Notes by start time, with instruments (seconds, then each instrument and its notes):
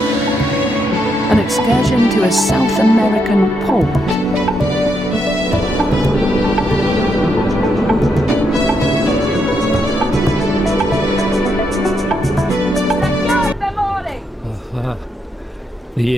Already playing: string section D3 A3 E4 B4 C#5, tine electric piano A3 C#4 D4 E4 B4, violin section B4, downlifter
0.13 clean electric guitar B4, violin section C#5, shaker
0.26 high woodblock, shaker
0.39 clean electric guitar B4, violin section C#5, high conga
0.65 clean electric guitar B3, shaker
0.92 clean electric guitar F#3, violin section A4
1.05 clean electric guitar B4
1.32 clean electric guitar C#4, low conga
1.46 violin section B4
1.58 clean electric guitar B3, high woodblock
1.70 tine electric piano G3 D4 E4 F#4 A4, string section G3 F#4 A4, high conga
1.84 clean electric guitar E4, high conga
1.97 clean electric guitar E4, violin section G4
2.23 violin section A4, clean electric guitar E5
2.38 high woodblock, shaker
2.49 clean electric guitar E5, high conga
2.76 clean electric guitar E4
3.02 clean electric guitar B3
3.16 clean electric guitar E5
3.42 clean electric guitar F#4, shaker
3.55 shaker
3.69 clean electric guitar E4, high woodblock
3.81 high conga
3.95 clean electric guitar E4, high conga, shaker
4.06 tine electric piano F#3 B3 D4 A4, string section A3 B4, clean electric guitar D4, violin section A4
4.34 violin section B4, clean electric guitar D5, shaker
4.48 high woodblock, shaker
4.60 clean electric guitar D5, violin section D5, high conga, shaker
4.86 clean electric guitar D4, shaker
5.00 shaker
5.13 clean electric guitar A3, violin section E5, shaker
5.27 clean electric guitar D5
5.53 clean electric guitar E4, violin section D5, low conga, shaker
5.66 shaker
5.79 clean electric guitar D4, high woodblock
5.90 tine electric piano G3 B3 D4 A4, string section D4 G4, violin section B4, high conga, shaker
6.05 clean electric guitar A3, high conga
6.18 clean electric guitar A3, violin section G4, shaker
6.44 clean electric guitar A4, shaker
6.58 high woodblock, shaker
6.70 clean electric guitar A4, high conga, shaker
6.97 clean electric guitar A3, shaker
7.11 shaker
7.23 clean electric guitar E3, shaker
7.37 clean electric guitar A4
7.50 shaker
7.63 clean electric guitar A4, shaker
7.76 shaker
7.89 clean electric guitar A3, high woodblock
8.02 clean electric guitar A3, high conga, shaker
8.16 clean electric guitar A3, high conga, shaker
8.28 string section D3 E4 C#5, tine electric piano A3 C#4 D4 E4 B4, clean electric guitar B3, violin section D5, shaker
8.54 clean electric guitar B4, violin section E5, shaker
8.69 high woodblock, shaker
8.80 clean electric guitar B4, violin section E5, high conga, shaker
9.07 clean electric guitar B3, violin section D5, shaker
9.22 shaker
9.33 clean electric guitar F#3, violin section C#5, shaker
9.48 clean electric guitar B4
9.61 shaker
9.74 clean electric guitar C#4, low conga, shaker
9.86 violin section D5, shaker
10.01 clean electric guitar B3, high woodblock
10.12 tine electric piano G3 D4 E4 F#4 A4, string section G3 F#4 A4 D5, violin section B4, high conga, shaker
10.27 clean electric guitar E4, high conga, shaker
10.39 clean electric guitar E4, violin section A4, shaker
10.65 violin section B4, clean electric guitar E5, shaker
10.79 high woodblock, shaker
10.91 clean electric guitar E5, high conga, shaker
11.18 clean electric guitar E4, shaker
11.33 shaker
11.45 clean electric guitar B3, shaker
11.59 clean electric guitar E5
11.72 shaker
11.85 clean electric guitar F#4, shaker
11.98 shaker
12.11 clean electric guitar E4, high woodblock
12.23 high conga, shaker
12.37 clean electric guitar E4, high conga, shaker
12.49 tine electric piano F#3 B3 D4 A4, string section A3 B4 D5, clean electric guitar D4, violin section B4, shaker
12.76 violin section D5, clean electric guitar D5, shaker
12.90 high woodblock, shaker
13.02 violin section D5, clean electric guitar D5, high conga, shaker
13.29 clean electric guitar D4, violin section C#5, shaker
13.43 shaker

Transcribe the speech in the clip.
An excursion to a South American port. The